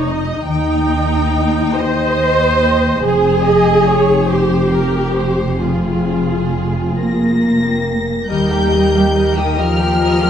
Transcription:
0.00 0.44 F1 soft
0.00 0.44 F2 soft
0.00 2.03 C3 soft
0.00 0.51 F3 soft
0.00 2.46 G#3 soft
0.00 0.46 D#4 medium
0.00 1.32 D#4 soft
0.00 2.24 D#5 soft
0.05 0.51 G#4 soft
0.05 0.49 D#5 medium
0.47 3.00 D#2 medium
0.47 3.07 D#3 soft
0.47 1.74 D#4 medium
0.47 1.74 G5 medium
0.90 4.80 C6 soft
1.33 3.88 D#4 soft
1.76 2.18 G4 soft
1.76 3.04 C5 medium
1.76 3.04 D#5 medium
1.98 2.34 G#4 soft
2.20 2.60 G4 soft
2.62 3.07 G4 soft
3.04 8.06 F1 medium
3.04 6.94 F2 medium
3.04 5.62 F3 medium
3.04 4.29 G#4 loud
3.04 3.46 C5 medium
3.46 3.89 D#5 medium
3.88 5.67 D#4 soft
3.88 4.31 C#5 medium
4.10 4.95 C4 soft
4.30 4.74 F4 soft
4.30 5.62 G4 medium
4.30 4.74 C5 medium
4.53 4.90 G4 soft
4.72 5.16 F4 soft
4.72 5.17 A#4 medium
4.97 5.39 C4 soft
5.16 6.51 F4 soft
5.16 5.61 C5 medium
5.40 5.84 C4 soft
5.61 8.33 F3 soft
5.61 7.82 F4 medium
5.61 7.63 G#4 soft
5.85 6.29 C4 soft
6.07 8.33 C5 soft
6.30 6.74 C4 soft
6.53 8.33 F4 soft
6.75 7.63 C4 soft
6.97 8.26 A#3 medium
6.97 7.41 G#4 soft
6.97 8.26 A#4 medium
6.97 8.26 A#6 medium
7.19 7.57 A#4 soft
7.42 7.86 G#4 soft
7.65 8.07 C4 soft
7.87 8.33 G#4 soft
8.08 8.33 C4 soft
8.29 9.43 D#2 medium
8.29 10.30 D#3 medium
8.29 8.49 G3 medium
8.29 9.35 G3 medium
8.29 8.49 G4 medium
8.29 9.35 G4 medium
8.29 8.49 A#4 soft
8.29 8.49 D#5 medium
8.29 9.37 G6 medium
8.51 8.73 A#3 soft
8.51 10.30 A#3 soft
8.51 8.73 G4 soft
8.51 8.73 A#4 soft
8.51 8.73 G5 medium
8.71 8.94 G3 soft
8.71 8.94 G4 soft
8.71 10.30 G4 soft
8.71 8.94 A#4 soft
8.71 8.93 D#5 soft
8.94 9.15 A#3 soft
8.94 9.17 G4 soft
8.94 9.15 A#4 soft
8.94 10.21 D#5 soft
8.94 9.17 G5 soft
9.15 9.35 G3 soft
9.15 9.35 G4 soft
9.15 9.99 A#4 soft
9.15 9.36 A#4 soft
9.15 9.36 D#5 soft
9.36 9.58 D#3 medium
9.36 9.58 A#3 soft
9.36 9.59 D#4 medium
9.36 9.58 G4 soft
9.36 9.58 A#4 soft
9.36 9.58 G5 soft
9.36 9.78 G5 medium
9.36 9.59 D#6 medium
9.55 10.30 F3 medium
9.55 9.80 G3 medium
9.55 10.30 F4 medium
9.55 9.80 G4 medium
9.55 9.78 A#4 soft
9.55 9.79 D#5 soft
9.55 10.30 D#6 medium
9.55 10.30 F6 medium
9.59 10.30 D#2 medium
9.79 10.01 A#3 medium
9.79 10.01 G4 soft
9.79 10.01 A#4 medium
9.79 10.30 G5 medium
9.79 10.01 G5 soft
10.00 10.21 G3 medium
10.00 10.21 G4 medium
10.00 10.30 A#4 medium
10.00 10.21 A#4 medium
10.00 10.21 D#5 medium
10.21 10.30 A#3 medium
10.21 10.30 G4 medium
10.21 10.30 A#4 medium
10.21 10.30 D#5 medium
10.21 10.30 G5 medium

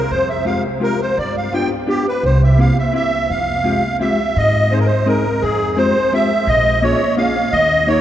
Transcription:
0.00 0.11 A#4 medium
0.11 0.57 F2 medium
0.11 0.29 C5 medium
0.29 0.45 E5 medium
0.45 0.63 G#3 medium
0.45 0.63 C4 soft
0.45 0.64 F4 medium
0.45 0.64 G4 medium
0.45 0.63 F5 medium
0.80 0.99 G#3 medium
0.80 0.99 C4 soft
0.80 0.99 F4 soft
0.80 1.00 G4 medium
0.80 1.01 A#4 medium
1.01 1.18 C5 medium
1.17 1.63 G2 medium
1.17 1.36 D5 medium
1.37 1.54 F5 medium
1.52 1.70 B3 medium
1.52 1.70 D4 soft
1.52 1.71 F4 medium
1.52 1.71 G4 medium
1.52 1.69 G5 medium
1.87 2.05 B3 medium
1.87 2.05 D4 soft
1.87 2.05 F4 soft
1.87 2.06 G4 medium
2.08 2.24 B4 medium
2.23 2.69 C2 medium
2.23 2.42 C5 medium
2.43 2.60 E5 medium
2.58 2.76 A#3 medium
2.58 2.76 C4 soft
2.58 2.76 E4 medium
2.58 2.77 G4 medium
2.58 2.77 F5 medium
2.79 2.94 E5 medium
2.93 3.11 A#3 medium
2.93 3.11 C4 soft
2.93 3.11 E4 soft
2.93 3.11 G4 medium
2.93 3.31 E5 medium
3.30 3.76 F2 medium
3.30 3.97 F5 medium
3.64 3.82 G#3 medium
3.64 3.82 C4 soft
3.64 3.83 F4 soft
3.64 3.83 G4 medium
3.99 4.18 G#3 medium
3.99 4.18 C4 soft
3.99 4.19 F4 medium
3.99 4.19 G4 medium
3.99 4.37 E5 medium
4.36 4.82 G#2 medium
4.36 4.73 D#5 medium
4.70 4.89 G#3 medium
4.70 4.89 C4 soft
4.70 4.90 D#4 soft
4.70 4.90 G#4 medium
4.70 4.79 C5 medium
4.80 4.87 A#4 medium
4.86 5.08 C5 medium
5.06 5.24 G#3 medium
5.06 5.24 C4 medium
5.06 5.25 D#4 medium
5.06 5.25 G#4 medium
5.06 5.43 A#4 medium
5.42 5.88 F2 medium
5.42 5.78 G#4 medium
5.77 5.95 G#3 medium
5.77 5.95 C4 medium
5.77 5.95 F4 soft
5.77 5.95 G4 medium
5.77 6.13 C5 medium
6.12 6.30 G#3 medium
6.12 6.30 C4 medium
6.12 6.30 F4 medium
6.12 6.31 G4 medium
6.12 6.49 E5 medium
6.47 6.93 A#1 loud
6.47 6.84 D#5 loud
6.82 7.00 A#3 medium
6.82 7.00 C#4 medium
6.82 7.00 F4 medium
6.82 7.00 G#4 medium
6.82 7.15 C#5 medium
7.17 7.35 A#3 medium
7.17 7.35 C#4 medium
7.17 7.35 F4 medium
7.17 7.35 G#4 medium
7.17 7.53 F5 medium
7.52 7.98 D#2 medium
7.52 7.88 D#5 loud
7.87 8.01 A#3 medium
7.87 8.01 D#4 medium
7.87 8.01 G4 soft
7.87 8.01 A#4 medium
7.87 8.01 C#5 medium

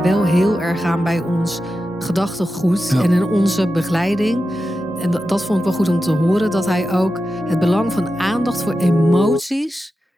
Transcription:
0.00 0.16 D#2 medium
0.00 0.17 F#3 medium
0.00 0.16 D#4 medium
0.00 0.17 D#4 soft
0.00 0.11 F#4 medium
0.14 0.62 F2 soft
0.14 0.63 F3 soft
0.14 0.63 A#3 medium
0.14 0.63 C#4 soft
0.14 0.40 C5 medium
0.38 0.63 A#4 medium
0.63 1.14 F2 soft
0.63 1.12 F3 soft
0.63 1.11 C4 soft
0.63 1.12 C4 soft
0.63 1.11 A4 medium
1.12 2.36 A#1 soft
1.12 2.34 F3 soft
1.12 2.09 C#4 soft
1.12 2.33 C#4 soft
1.12 2.09 A#4 medium
2.11 2.57 F4 soft
2.60 4.01 A#1 soft
2.60 4.01 F3 soft
2.60 3.58 D#4 medium
2.60 4.01 C#5 soft
3.56 3.91 C#4 soft
4.05 6.88 A1 soft
4.05 5.45 F#3 soft
4.05 4.99 C4 medium
4.05 6.88 C5 soft
4.05 6.88 D#5 soft
5.49 8.30 F3 soft
5.49 6.16 C4 medium
6.20 6.31 D#4 medium
6.44 6.91 F4 medium
6.91 8.31 A#1 medium
6.91 7.38 F4 medium
6.91 9.40 C#5 soft
6.91 9.40 F5 soft
7.39 7.85 D#4 medium
7.86 8.33 C#4 medium
8.34 9.40 C#2 medium
8.34 9.40 F3 medium
8.34 8.82 C#4 medium
8.83 9.40 G#4 loud

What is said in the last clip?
wel heel erg aan bij ons gedachtegoed Ja. en in onze begeleiding. En dat, dat vond ik wel goed om te horen, dat hij ook het belang van aandacht voor emoties